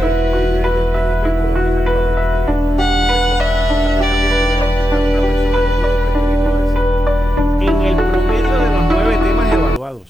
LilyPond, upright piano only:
\new Staff \with { instrumentName = "Upright piano" } { \time 4/4 \key g \major \tempo 4 = 98 e'8 fis'8 b'8 e''8 e'8 fis'8 b'8 e''8 | d'8 g'8 b'8 d''8 d'8 g'8 b'8 d''8 | d'8 g'8 b'8 d''8 d'8 d'8 b'8 d''8 | d'8 e'8 fis'8 a'8 d'8 e'8 fis'8 a'8 | }